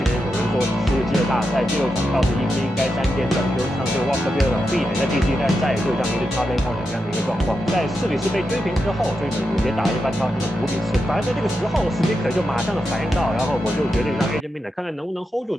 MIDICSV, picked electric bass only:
0, 0, Header, 1, 2, 480
1, 0, Start_track
1, 0, Key_signature, 3, "major"
1, 0, Tempo, 543971
1, 56, Time_signature, 4, 2, 24, 8
1, 12708, End_track
2, 0, Start_track
2, 0, Title_t, "Picked electric bass"
2, 0, Program_c, 0, 34
2, 55, Note_on_c, 0, 33, 91
2, 235, Note_off_c, 0, 33, 0
2, 293, Note_on_c, 0, 33, 89
2, 473, Note_off_c, 0, 33, 0
2, 534, Note_on_c, 0, 33, 84
2, 714, Note_off_c, 0, 33, 0
2, 772, Note_on_c, 0, 33, 84
2, 952, Note_off_c, 0, 33, 0
2, 1011, Note_on_c, 0, 33, 82
2, 1192, Note_off_c, 0, 33, 0
2, 1254, Note_on_c, 0, 33, 82
2, 1433, Note_off_c, 0, 33, 0
2, 1494, Note_on_c, 0, 33, 82
2, 1673, Note_off_c, 0, 33, 0
2, 1734, Note_on_c, 0, 37, 86
2, 1913, Note_off_c, 0, 37, 0
2, 1968, Note_on_c, 0, 33, 93
2, 2329, Note_off_c, 0, 33, 0
2, 2454, Note_on_c, 0, 33, 88
2, 2633, Note_off_c, 0, 33, 0
2, 2686, Note_on_c, 0, 35, 82
2, 2868, Note_off_c, 0, 35, 0
2, 2929, Note_on_c, 0, 35, 93
2, 3110, Note_off_c, 0, 35, 0
2, 3171, Note_on_c, 0, 30, 85
2, 3351, Note_off_c, 0, 30, 0
2, 3410, Note_on_c, 0, 33, 89
2, 3590, Note_off_c, 0, 33, 0
2, 3650, Note_on_c, 0, 40, 85
2, 3830, Note_off_c, 0, 40, 0
2, 3887, Note_on_c, 0, 33, 92
2, 4068, Note_off_c, 0, 33, 0
2, 4132, Note_on_c, 0, 33, 80
2, 4311, Note_off_c, 0, 33, 0
2, 4372, Note_on_c, 0, 33, 94
2, 4552, Note_off_c, 0, 33, 0
2, 4608, Note_on_c, 0, 33, 89
2, 4789, Note_off_c, 0, 33, 0
2, 4851, Note_on_c, 0, 33, 90
2, 5031, Note_off_c, 0, 33, 0
2, 5095, Note_on_c, 0, 33, 87
2, 5273, Note_off_c, 0, 33, 0
2, 5335, Note_on_c, 0, 33, 86
2, 5514, Note_off_c, 0, 33, 0
2, 5577, Note_on_c, 0, 35, 89
2, 5755, Note_off_c, 0, 35, 0
2, 5808, Note_on_c, 0, 33, 75
2, 6026, Note_off_c, 0, 33, 0
2, 6054, Note_on_c, 0, 33, 75
2, 6269, Note_off_c, 0, 33, 0
2, 6298, Note_on_c, 0, 33, 81
2, 6512, Note_off_c, 0, 33, 0
2, 6531, Note_on_c, 0, 33, 73
2, 6748, Note_off_c, 0, 33, 0
2, 6773, Note_on_c, 0, 33, 75
2, 6989, Note_off_c, 0, 33, 0
2, 7013, Note_on_c, 0, 33, 77
2, 7230, Note_off_c, 0, 33, 0
2, 7255, Note_on_c, 0, 33, 73
2, 7471, Note_off_c, 0, 33, 0
2, 7496, Note_on_c, 0, 33, 74
2, 7711, Note_off_c, 0, 33, 0
2, 7734, Note_on_c, 0, 33, 78
2, 7951, Note_off_c, 0, 33, 0
2, 7977, Note_on_c, 0, 33, 74
2, 8192, Note_off_c, 0, 33, 0
2, 8220, Note_on_c, 0, 33, 75
2, 8434, Note_off_c, 0, 33, 0
2, 8456, Note_on_c, 0, 45, 73
2, 8672, Note_off_c, 0, 45, 0
2, 8702, Note_on_c, 0, 33, 78
2, 8916, Note_off_c, 0, 33, 0
2, 8946, Note_on_c, 0, 33, 72
2, 9158, Note_off_c, 0, 33, 0
2, 9183, Note_on_c, 0, 33, 73
2, 9397, Note_off_c, 0, 33, 0
2, 9422, Note_on_c, 0, 33, 73
2, 9636, Note_off_c, 0, 33, 0
2, 9660, Note_on_c, 0, 33, 79
2, 9875, Note_off_c, 0, 33, 0
2, 9901, Note_on_c, 0, 33, 73
2, 10116, Note_off_c, 0, 33, 0
2, 10143, Note_on_c, 0, 33, 85
2, 10357, Note_off_c, 0, 33, 0
2, 10378, Note_on_c, 0, 33, 80
2, 10594, Note_off_c, 0, 33, 0
2, 10623, Note_on_c, 0, 33, 80
2, 10837, Note_off_c, 0, 33, 0
2, 10862, Note_on_c, 0, 33, 73
2, 11077, Note_off_c, 0, 33, 0
2, 11101, Note_on_c, 0, 33, 74
2, 11316, Note_off_c, 0, 33, 0
2, 11341, Note_on_c, 0, 33, 79
2, 11556, Note_off_c, 0, 33, 0
2, 11581, Note_on_c, 0, 33, 77
2, 11796, Note_off_c, 0, 33, 0
2, 11820, Note_on_c, 0, 33, 68
2, 12035, Note_off_c, 0, 33, 0
2, 12060, Note_on_c, 0, 33, 79
2, 12275, Note_off_c, 0, 33, 0
2, 12296, Note_on_c, 0, 45, 76
2, 12513, Note_off_c, 0, 45, 0
2, 12541, Note_on_c, 0, 33, 80
2, 12708, Note_off_c, 0, 33, 0
2, 12708, End_track
0, 0, End_of_file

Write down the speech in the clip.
去年有人说世界大赛第六场道奇应不应该三天短休，上这个 Walker Buehler，避免在第七战再对上一个 Charlie Morton 这样的一个状况。在四比四被追平之后，Freeman 也也打了一发超新的五比四。反而在这个时候，Sticker 就马上的反应到，然后我就决定让 AJ Minter 看看能不能 hold 住。